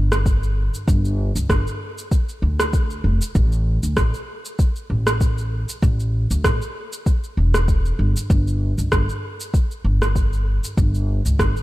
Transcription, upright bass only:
Already playing: G1
0.88 G1
1.36 C#2
1.49 G1
2.42 D2
3.04 F1
3.35 A1
3.83 D2
3.97 A1
4.90 A1
5.82 A1
6.31 D2
6.44 A1
7.37 E1
7.99 G1
8.30 G1
8.78 C#2
8.92 G1
9.84 G1
10.77 G1
11.25 C#2
11.39 G1

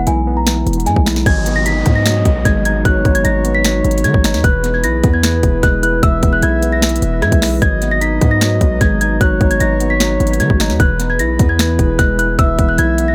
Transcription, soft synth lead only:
1.26 D#5
2.85 C#5
4.44 B4
6.03 E5
7.62 D#5
9.21 C#5
10.80 B4
12.39 E5

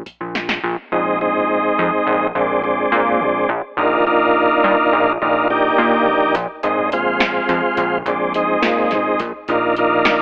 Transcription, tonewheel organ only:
0.92 G#3 C4 D#4
1.21 G#3 C4 D#4
2.36 G#3 C4 D4
2.64 G#3 C4 D4
3.78 A#3 D4 D#4 F4
4.07 A#3 D4 D#4 F4
5.22 A#3 D4 D#4 F4
5.50 A#3 D4 D#4 G4
6.63 G#3 C4 D#4
6.93 G#3 C4 F4
8.07 G#3 C4 D4
8.35 G#3 C4 D#4
9.49 A#3 D4 D#4 F4
9.78 A#3 D4 D#4 F4

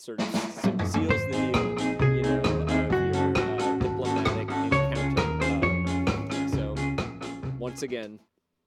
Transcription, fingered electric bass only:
1.09 G#1
1.54 A#1
2.00 C2
2.45 D#2
3.36 A1
3.81 G#1
4.26 G#1
4.72 C#2
5.17 D#2
5.63 F2
6.08 G#1
6.53 C#2
6.98 A#1
7.43 C2
7.88 G#1

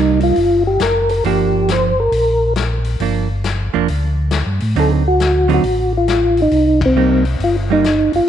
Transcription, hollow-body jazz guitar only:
Already playing: G3 A#3 D#4
1.25 F3 A#3 D4
3.01 F3 A#3 D4
3.74 F3 A#3 D4
4.76 D3 F#3 C4 D#4
5.48 D3 F#3 C4 D#4
6.97 G3 A#3 D#4
7.70 G3 A#3 D#4

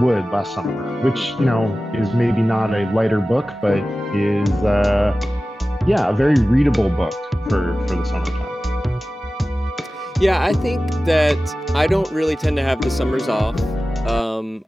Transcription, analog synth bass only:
4.46 B1
5.60 B1
5.81 B2
6.19 B1
6.36 B1
6.74 C#2
7.33 A1
7.50 B1
8.64 B1
8.85 B2
9.23 C#2
9.40 C#2
10.16 D2
10.54 E2
11.68 E2
11.89 E3
12.27 E2
12.44 E2
12.82 C#2
13.40 F1
13.58 F#1

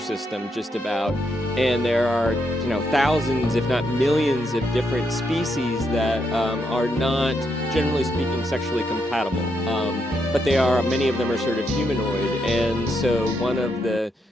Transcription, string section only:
Already playing: A3 C4 F#4
0.71 C5
1.11 D4 F4 A4
1.87 A#4
2.28 D#4 A4 C5
2.67 C4 D#4 A4
3.45 C#4 D4 A#4
3.84 C#4 D4 A#4
4.64 D4 F4 G#4
5.41 A#4
5.80 A#3 D4 G4
6.21 A4
6.60 A#4
6.98 F#4 C5
7.39 C4 F#4 A4
8.16 D4 F4 A#4
8.55 D4 F4 A#4
9.35 C4 D#4 A4
10.13 D5
10.52 D#4 G4 C5
11.31 C5
11.72 F4 G#4 B4
12.90 C#4 F4 A#4

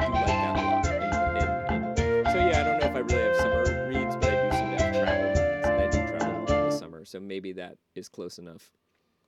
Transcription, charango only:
Already playing: C5
0.00 E4 E5 C6
0.12 E4 E5 C6
0.27 E4 G4 C5 E5 C6
0.56 E4 C5 E5 C6
0.70 E4 E5 C6
0.83 A4 C5 F5
1.11 A4 C5 F5
1.26 C5 F5
1.41 A4 C5 F5
1.68 A4 C5 F5
1.83 C5 F5
1.97 A#4 D5 F5
2.26 A#4 D5 F5
2.39 D5 F5
2.53 A#4 D5 F5
2.80 A#4 D5 F5
2.96 D5 F5
3.08 A4 C5 F5
3.37 A4 C5 F5
3.51 C5 F5
3.66 A4 C5 F5
3.93 A4 C5 F5
4.09 C5 F5
4.22 E4 G4 C5 E5 G5
4.50 E4 C5 E5 G5
4.65 E4 C5 G5
4.79 E4 G4 C5 E5 G5
5.07 E4 C5 E5 G5
5.22 E4 C5 G5
5.35 A4 D5 F5
5.64 A4 D5 F5
5.78 D5 F5
5.93 A4 D5 F5
6.19 A4 D5 F5
6.34 D5 F5
6.48 A4 D5 F5

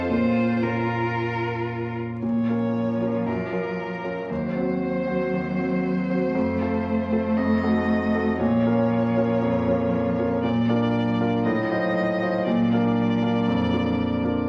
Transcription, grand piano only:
Already playing: F2 C4 D#4 A4
0.10 A#2 A#3 C#4 A#4
0.62 A#2 A#3 C#4 A#4
2.23 A#2
2.49 C#4 F4 A#4
3.01 C#4 F4 A#4
3.26 F#2
3.52 C#4 F4 A#4
4.04 C#4 F4 A#4
4.30 D#2
4.56 C4 F#4 C5
5.07 C4 F#4 C5
5.34 D#2
5.58 C4 F#4 C5
6.10 C4 F#4 C5
6.35 F2
6.61 C4 F4 A4
7.12 C4 F4 A4
7.38 F2
7.63 D#4 F#4 A4
8.15 D#4 F#4 A4
8.40 A#2
8.65 C#4 F4 A#4
9.16 C#4 F4 A#4
9.42 F2
9.67 C#4 F4 A#4
10.18 C#4 F4 A#4
10.44 A#2
10.69 D4 F4 A#4
11.20 D4 F4 A#4
11.46 A2
11.71 D#4 F4 C5
12.22 D#4 F4 C5
12.47 A#2
12.72 D4 F4 A#4
13.22 D4 F4 A#4
13.48 F2
13.73 D4 F4 A#4
14.24 D4 F4 A#4

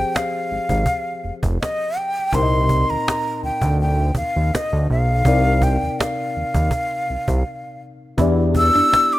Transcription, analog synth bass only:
0.52 G#1
0.70 G#1
1.24 F1
1.43 F1
2.33 C2
2.91 D2
3.43 D2
3.62 D2
4.15 D#2
4.36 D#2
4.73 D2
4.90 B1
5.26 C2
5.83 D#2
6.37 D#2
6.55 D#2
7.10 C2
7.28 C2
8.18 E2
8.76 F#2

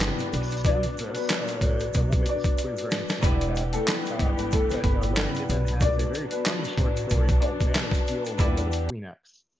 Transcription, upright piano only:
Already playing: B3 B4
0.65 D4 D5
1.16 B3 B4
2.29 D4 D5
3.23 D4 D5
3.73 A3 A4
3.87 B3 B4
4.38 B3 B4
4.52 A3 A4
4.69 B3 B4
4.83 B3 B4
5.82 D4 D5
6.32 B3 B4
7.40 D4 D5
8.40 D4 D5

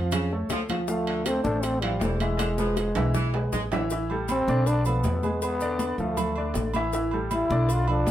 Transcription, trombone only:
Already playing: C4
0.90 A3
1.26 C4
1.44 D4
1.61 C4
1.80 G3
2.19 G#3
4.31 C4
4.68 D4
4.88 B3
5.44 B3
6.01 A3
7.33 E4
7.72 F4
7.90 D4

